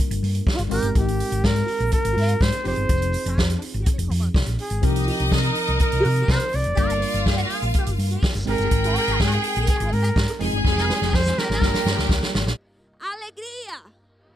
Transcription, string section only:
4.83 D#4 D#5
6.77 F4 F5
8.48 G#4 G5
10.40 G#4 G#5
11.61 G4 G5

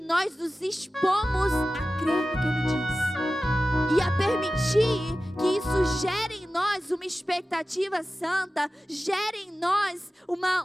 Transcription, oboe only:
0.95 C#5
1.24 B4
1.80 C#5
2.07 D#5
2.36 F#5
3.16 C#5
3.43 B4
4.00 C#5
4.28 D#5
5.66 B4

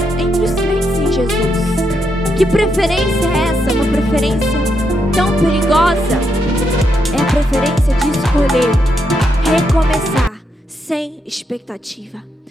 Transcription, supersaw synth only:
Already playing: F3 A4 E5
2.97 A2 G3 C4 A4
4.89 G2 G3 F4 A#4
6.81 F3 E4 A4
7.18 F3 E4 A4
7.53 F3 E4 A4
7.90 F3 E4 A4
8.25 F3 E4 C5
8.49 F3 E4 A4
8.73 F3 E4 A4
9.10 F3 E4 A4
9.45 F3 E4 A4
9.82 F3 E4 A4
10.17 F3 E4 C5

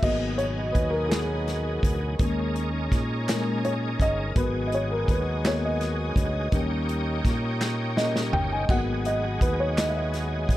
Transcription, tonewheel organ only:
0.02 B2 F#3 D#4 G#4
2.20 G#3 C#4 D#4 G#4
2.27 A#4
4.36 G#3 D#4 F#4 G#4
6.52 A#3 D#4 G4 C#5
8.69 G#3 D#4 F#4 G#4

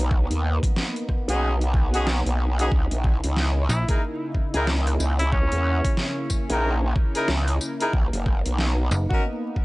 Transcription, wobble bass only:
Already playing: B1
0.30 D#2
1.28 B1
2.26 B1
2.72 C#2
2.91 A#1
3.24 C#2
4.54 C#2
5.00 C#2
5.52 E2
6.50 A#1
7.29 C#2
7.93 B1
8.13 F#1
8.46 B1

